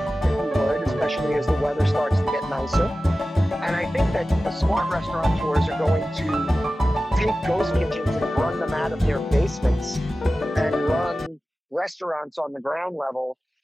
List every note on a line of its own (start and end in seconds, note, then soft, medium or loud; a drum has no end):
0.00 0.37 D5 medium
0.05 0.21 G1 medium
0.05 0.22 F3 soft
0.05 0.22 G3 soft
0.05 0.23 B3 medium
0.05 0.22 G4 medium
0.05 0.16 D5 medium
0.05 0.16 G5 medium
0.05 0.16 B5 medium
0.21 0.37 D2 loud
0.21 0.38 D3 medium
0.21 0.38 A3 medium
0.21 0.38 C4 medium
0.21 0.37 F#4 medium
0.21 0.31 D5 loud
0.21 0.32 F#5 medium
0.21 0.32 A5 loud
0.38 0.53 A3 soft
0.38 0.54 C4 soft
0.38 0.54 F#4 soft
0.38 0.48 D5 medium
0.38 0.54 D5 medium
0.38 0.48 F#5 medium
0.38 0.48 A5 medium
0.38 muted upright bass stroke medium
0.51 0.68 A2 medium
0.51 0.70 D3 medium
0.51 0.70 A3 medium
0.51 0.70 C4 medium
0.51 0.53 C#5 medium
0.51 0.63 D5 medium
0.51 0.64 F#5 medium
0.51 0.64 A5 medium
0.55 0.69 F#4 medium
0.55 1.00 D5 loud
0.69 0.85 A3 soft
0.69 0.86 C4 soft
0.69 0.86 F#4 medium
0.69 0.79 D5 loud
0.69 0.79 F#5 medium
0.69 0.79 A5 loud
0.69 muted upright bass stroke medium
0.85 0.99 B2 medium
0.85 1.01 D3 medium
0.85 1.02 A3 medium
0.85 1.01 C4 medium
0.85 1.00 F#4 medium
0.85 0.95 D5 medium
0.85 0.95 F#5 medium
0.85 0.95 A5 medium
0.98 1.17 F#4 medium
0.98 1.00 C#5 medium
0.98 1.11 D5 loud
1.02 1.16 A3 soft
1.02 1.17 C4 soft
1.02 1.62 D5 loud
1.02 1.11 F#5 medium
1.02 1.11 A5 loud
1.02 muted upright bass stroke medium
1.17 1.30 C3 medium
1.17 1.33 D3 medium
1.17 1.33 A3 medium
1.17 1.32 C4 medium
1.17 1.30 F#4 medium
1.17 1.26 D5 medium
1.17 1.27 F#5 medium
1.17 1.27 A5 medium
1.32 1.46 B2 medium
1.32 1.47 A3 soft
1.32 1.47 C4 soft
1.32 1.48 F#4 medium
1.32 1.42 D5 medium
1.32 1.42 F#5 medium
1.32 1.42 A5 medium
1.47 1.61 D2 loud
1.47 1.63 D3 medium
1.47 1.64 A3 medium
1.47 1.64 C4 medium
1.47 1.63 F#4 loud
1.47 1.57 D5 loud
1.47 1.58 F#5 loud
1.47 1.58 A5 loud
1.63 1.79 A3 soft
1.63 1.80 C4 medium
1.63 1.79 F#4 medium
1.63 1.73 D5 loud
1.63 1.73 F#5 medium
1.63 1.74 A5 loud
1.63 muted upright bass stroke medium
1.79 1.93 G2 medium
1.79 1.95 D3 medium
1.79 1.96 A3 medium
1.79 1.95 C4 loud
1.79 1.94 F#4 medium
1.79 1.89 D5 medium
1.79 1.89 F#5 medium
1.79 1.89 A5 medium
1.94 2.10 A3 medium
1.94 2.11 C4 medium
1.94 2.11 F#4 medium
1.94 2.04 D5 loud
1.94 2.05 F#5 loud
1.94 2.05 A5 loud
1.94 muted upright bass stroke medium
2.10 2.24 F#2 medium
2.10 2.26 D3 medium
2.10 2.27 A3 medium
2.10 2.27 C4 medium
2.10 2.25 F#4 medium
2.10 2.20 D5 medium
2.10 2.20 F#5 medium
2.10 2.21 A5 loud
2.26 2.41 A3 soft
2.26 2.42 C4 soft
2.26 2.42 F#4 medium
2.26 2.36 D5 loud
2.26 2.36 F#5 medium
2.26 2.36 A5 loud
2.26 2.73 B5 loud
2.26 muted upright bass stroke medium
2.42 2.56 C2 medium
2.42 2.58 D3 medium
2.42 2.58 A3 medium
2.42 2.57 C4 medium
2.42 2.56 F#4 medium
2.42 2.51 D5 medium
2.42 2.52 F#5 medium
2.42 2.52 C6 medium
2.57 2.71 D2 medium
2.57 2.73 A3 soft
2.57 2.74 C4 medium
2.57 2.73 F#4 medium
2.57 2.67 D5 medium
2.57 2.67 F#5 medium
2.57 2.68 A5 medium
2.73 2.87 A1 medium
2.73 2.89 A2 medium
2.73 2.89 E3 medium
2.73 2.89 G3 medium
2.73 2.89 C#4 medium
2.73 2.87 E4 medium
2.73 2.82 C#5 loud
2.73 2.83 E5 medium
2.73 2.83 A5 loud
2.73 3.64 E6 medium
2.88 3.04 G3 soft
2.88 3.04 C#4 soft
2.88 3.04 E4 soft
2.88 2.98 C#5 medium
2.88 2.99 E5 medium
2.88 2.99 G5 medium
3.04 3.18 E2 medium
3.04 3.20 A2 medium
3.04 3.20 E3 medium
3.04 3.20 G3 medium
3.04 3.20 C#4 medium
3.04 3.18 E4 medium
3.04 3.14 C#5 medium
3.04 3.14 E5 medium
3.04 3.15 A5 medium
3.19 3.35 G3 medium
3.19 3.36 C#4 medium
3.19 3.35 E4 medium
3.19 3.29 C#5 loud
3.19 3.30 E5 loud
3.19 3.30 A5 loud
3.19 muted upright bass stroke medium
3.35 3.49 F#2 medium
3.35 3.51 E3 medium
3.35 3.52 G3 medium
3.35 3.50 C#4 medium
3.35 3.49 E4 medium
3.35 3.45 C#5 medium
3.35 3.46 E5 medium
3.35 3.46 A5 medium
3.51 3.67 G3 medium
3.51 3.67 C#4 medium
3.51 3.67 E4 medium
3.51 3.61 C#5 loud
3.51 3.61 E5 loud
3.51 3.61 G5 loud
3.51 muted upright bass stroke medium
3.67 3.81 G2 medium
3.67 3.83 A2 medium
3.67 3.83 E3 medium
3.67 3.83 G3 medium
3.67 3.82 C#4 medium
3.67 3.81 E4 loud
3.67 3.76 C#5 medium
3.67 3.77 E5 medium
3.67 3.77 A5 loud
3.82 3.96 F#2 medium
3.82 3.97 G3 medium
3.82 3.97 C#4 medium
3.82 3.98 E4 medium
3.82 3.92 C#5 medium
3.82 3.92 E5 medium
3.82 3.93 A5 loud
3.97 4.12 A1 medium
3.97 4.14 A2 medium
3.97 4.14 E3 medium
3.97 4.14 G3 medium
3.97 4.13 C#4 medium
3.97 4.12 E4 medium
3.97 4.08 C#5 loud
3.97 4.08 E5 loud
3.97 4.08 A5 loud
4.13 4.28 G3 medium
4.13 4.29 C#4 soft
4.13 4.29 E4 medium
4.13 4.23 C#5 medium
4.13 4.24 E5 medium
4.13 4.24 F#5 medium
4.13 muted upright bass stroke medium
4.29 4.43 D2 medium
4.29 4.45 A2 loud
4.29 4.45 E3 medium
4.29 4.45 G3 medium
4.29 4.44 C#4 medium
4.29 4.43 E4 medium
4.29 4.39 C#5 medium
4.29 4.40 E5 medium
4.29 4.40 A5 loud
4.44 4.59 G3 medium
4.44 4.60 C#4 medium
4.44 4.61 E4 medium
4.44 4.55 C#5 loud
4.44 4.55 E5 loud
4.44 4.55 F#5 loud
4.60 4.74 C#2 medium
4.60 4.76 E3 medium
4.60 4.76 G3 medium
4.60 4.75 C#4 medium
4.60 4.74 E4 medium
4.60 4.70 C#5 medium
4.60 4.71 E5 medium
4.60 4.71 B5 loud
4.72 4.91 E4 medium
4.72 4.75 B5 medium
4.76 4.90 G3 soft
4.76 4.91 C#4 soft
4.76 4.86 C#5 loud
4.76 4.86 E5 medium
4.76 4.87 A5 loud
4.76 5.22 C6 loud
4.76 muted upright bass stroke medium
4.91 5.06 G1 medium
4.91 5.07 A2 medium
4.91 5.07 E3 medium
4.91 5.07 G3 medium
4.91 5.07 C#4 medium
4.91 5.05 E4 medium
4.91 5.02 C#5 medium
4.91 5.02 E5 medium
4.91 5.02 B5 medium
5.06 5.21 A1 medium
5.06 5.23 G3 soft
5.06 5.23 C#4 medium
5.06 5.23 E4 medium
5.06 5.17 C#5 medium
5.06 5.18 E5 medium
5.06 5.18 A5 medium
5.23 5.37 A1 medium
5.23 5.39 A2 medium
5.23 5.39 E3 medium
5.23 5.40 G3 medium
5.23 5.39 C#4 medium
5.23 5.38 E4 medium
5.23 5.33 C#5 loud
5.23 5.33 E5 loud
5.23 5.33 G5 loud
5.23 5.39 A5 medium
5.39 5.54 G3 soft
5.39 5.54 C#4 soft
5.39 5.55 E4 medium
5.39 5.48 C#5 medium
5.39 5.49 E5 medium
5.39 5.49 A5 medium
5.39 5.55 C6 medium
5.54 5.69 E2 medium
5.54 5.70 A2 medium
5.54 5.71 E3 medium
5.54 5.71 G3 medium
5.54 5.70 C#4 medium
5.54 5.69 E4 medium
5.54 5.64 C#5 medium
5.54 5.64 E5 medium
5.54 5.64 G5 medium
5.54 5.71 A5 medium
5.70 5.85 G3 soft
5.70 5.86 C#4 medium
5.70 5.86 E4 medium
5.70 5.80 C#5 loud
5.70 5.80 E5 loud
5.70 5.86 F5 medium
5.70 5.80 G5 loud
5.70 muted upright bass stroke medium
5.85 6.00 F#2 medium
5.85 6.01 E3 medium
5.85 6.02 G3 medium
5.85 6.01 C#4 medium
5.85 6.00 E4 medium
5.85 5.95 C#5 medium
5.85 5.96 E5 medium
5.85 6.17 E5 loud
5.85 5.96 A5 medium
6.01 6.17 G3 soft
6.01 6.17 C#4 medium
6.01 6.17 E4 medium
6.01 6.11 C#5 loud
6.01 6.11 E5 medium
6.01 6.11 A5 loud
6.01 muted upright bass stroke medium
6.16 6.31 G2 medium
6.16 6.33 A2 medium
6.16 6.33 E3 medium
6.16 6.33 G3 medium
6.16 6.32 C#4 medium
6.16 6.31 E4 medium
6.16 6.26 C#5 medium
6.16 6.27 E5 medium
6.16 6.27 A5 medium
6.29 6.48 E4 medium
6.29 6.42 C#5 medium
6.29 6.31 D#6 medium
6.33 6.47 E2 medium
6.33 6.49 G3 medium
6.33 6.49 C#4 soft
6.33 6.43 E5 medium
6.33 6.43 G5 medium
6.33 6.64 E6 medium
6.48 6.62 D2 medium
6.48 6.65 D3 medium
6.48 6.65 A3 medium
6.48 6.64 C4 medium
6.48 6.63 F#4 medium
6.48 6.58 D5 loud
6.48 6.58 F#5 medium
6.48 6.58 A5 loud
6.64 6.80 A3 soft
6.64 6.80 C4 soft
6.64 6.80 F#4 medium
6.64 6.74 D5 medium
6.64 6.74 F#5 medium
6.64 6.74 C6 medium
6.64 6.80 D6 medium
6.64 muted upright bass stroke medium
6.79 6.93 B1 medium
6.79 6.96 D3 medium
6.79 6.96 A3 medium
6.79 6.96 C4 medium
6.79 6.95 F#4 medium
6.79 6.89 D5 medium
6.79 6.89 F#5 medium
6.79 6.90 A5 medium
6.79 6.95 B5 medium
6.94 7.12 A3 soft
6.94 7.12 C4 medium
6.94 7.11 F#4 medium
6.94 7.05 D5 loud
6.94 7.05 F#5 medium
6.94 7.05 A5 loud
6.94 7.11 A5 medium
6.94 muted upright bass stroke medium
7.11 7.25 A1 medium
7.11 7.27 E3 medium
7.11 7.28 G3 medium
7.11 7.26 C#4 medium
7.11 7.25 E4 medium
7.11 7.21 C#5 medium
7.11 7.21 E5 medium
7.11 7.21 A5 medium
7.11 7.27 B5 medium
7.26 7.43 G3 soft
7.26 7.43 C#4 medium
7.26 7.42 E4 soft
7.26 7.36 C#5 loud
7.26 7.37 E5 medium
7.26 7.37 A5 loud
7.26 7.43 A5 medium
7.26 muted upright bass stroke medium
7.43 7.56 G1 medium
7.43 7.58 A2 medium
7.43 7.59 E3 medium
7.43 7.59 G3 medium
7.43 7.59 C#4 medium
7.43 7.57 E4 medium
7.43 7.52 C#5 medium
7.43 7.53 E5 medium
7.43 7.59 F#5 medium
7.43 7.53 G5 medium
7.58 7.72 C#2 medium
7.58 7.74 G3 soft
7.58 7.74 E4 medium
7.58 7.74 F4 medium
7.58 7.68 C#5 medium
7.58 7.75 D5 loud
7.58 7.68 E5 medium
7.58 7.68 B5 medium
7.71 7.87 D2 medium
7.71 7.90 D3 medium
7.71 7.90 A3 medium
7.71 7.73 A#4 medium
7.75 7.90 C4 medium
7.75 7.89 F#4 medium
7.75 7.90 B4 loud
7.90 8.05 A3 soft
7.90 8.06 C4 soft
7.90 8.06 F#4 medium
7.90 8.06 D5 medium
7.90 muted upright bass stroke medium
8.05 8.19 A2 medium
8.05 8.21 D3 medium
8.05 8.22 A3 medium
8.05 8.21 C4 medium
8.05 8.20 F#4 loud
8.05 8.21 E5 medium
8.21 8.95 E3 medium
8.21 8.96 F#3 medium
8.21 8.37 A3 soft
8.21 8.96 C4 medium
8.21 8.37 C4 medium
8.21 8.37 F#4 medium
8.21 8.80 F#4 medium
8.21 8.83 D5 loud
8.21 muted upright bass stroke medium
8.37 8.50 B2 loud
8.37 8.53 D3 medium
8.37 8.53 A3 medium
8.37 8.52 C4 medium
8.37 8.51 F#4 medium
8.52 8.67 A3 soft
8.52 8.68 C4 medium
8.52 8.68 F#4 medium
8.52 muted upright bass stroke medium
8.68 8.81 C3 medium
8.68 8.84 D3 medium
8.68 8.84 A3 medium
8.68 8.84 C4 medium
8.68 8.83 F#4 medium
8.84 8.97 A1 medium
8.84 9.00 A3 medium
8.84 9.00 C4 medium
8.84 9.00 F#4 medium
8.99 9.13 G1 medium
8.99 9.15 G2 medium
8.99 9.15 D3 medium
8.99 9.16 F3 loud
8.99 9.16 G3 medium
8.99 9.15 B3 medium
8.99 9.14 G4 medium
9.14 10.21 F3 medium
9.14 9.31 F3 soft
9.14 9.31 G3 medium
9.14 10.21 A3 soft
9.14 10.21 B3 medium
9.14 9.31 B3 medium
9.14 9.31 G4 medium
9.31 9.44 B1 medium
9.31 9.47 G2 loud
9.31 9.47 D3 medium
9.31 9.47 F3 loud
9.31 9.47 G3 loud
9.31 9.47 B3 loud
9.31 9.46 G4 loud
9.46 9.61 F3 medium
9.46 9.62 G3 medium
9.46 9.63 B3 medium
9.46 9.62 G4 medium
9.46 muted upright bass stroke medium
9.62 9.76 B1 medium
9.62 9.78 F3 medium
9.62 9.78 G3 medium
9.62 9.78 B3 medium
9.62 9.77 G4 medium
9.78 9.93 F3 medium
9.78 9.94 G3 medium
9.78 9.94 B3 medium
9.78 9.94 G4 medium
9.78 muted upright bass stroke medium
9.94 10.07 F1 loud
9.94 10.10 G2 medium
9.94 10.10 D3 medium
9.94 10.10 F3 medium
9.94 10.09 G3 medium
9.94 10.08 B3 loud
9.94 10.08 G4 medium
10.09 10.23 C#2 medium
10.09 10.24 F3 medium
10.09 10.25 G3 medium
10.09 10.25 B3 medium
10.09 10.25 G4 medium
10.21 10.38 D2 loud
10.21 10.41 D3 medium
10.21 10.24 A#4 medium
10.25 10.41 A3 medium
10.25 10.40 C4 medium
10.25 10.39 F#4 medium
10.25 10.41 B4 loud
10.40 10.85 E3 medium
10.40 10.86 F#3 medium
10.40 10.54 A3 soft
10.40 10.86 C4 medium
10.40 10.55 C4 soft
10.40 10.55 F#4 medium
10.40 10.57 D5 medium
10.40 muted upright bass stroke medium
10.55 10.70 A2 medium
10.55 10.72 D3 medium
10.55 10.72 A3 medium
10.55 10.71 C4 medium
10.55 10.70 F#4 medium
10.55 10.72 E5 medium
10.71 10.87 A3 soft
10.71 10.88 C4 soft
10.71 10.87 F#4 medium
10.71 11.27 F#4 loud
10.71 11.27 D5 loud
10.71 muted upright bass stroke medium
10.87 11.01 B2 medium
10.87 11.03 D3 medium
10.87 11.02 E3 medium
10.87 11.02 F#3 soft
10.87 11.04 A3 medium
10.87 11.02 C4 medium
10.87 11.03 C4 medium
10.87 11.02 F#4 medium
11.03 11.18 A3 soft
11.03 11.19 C4 soft
11.03 11.19 F#4 medium
11.03 muted upright bass stroke medium
11.19 11.27 C3 medium
11.19 11.27 D3 medium
11.19 11.27 A3 medium
11.19 11.27 C4 medium
11.19 11.27 F#4 loud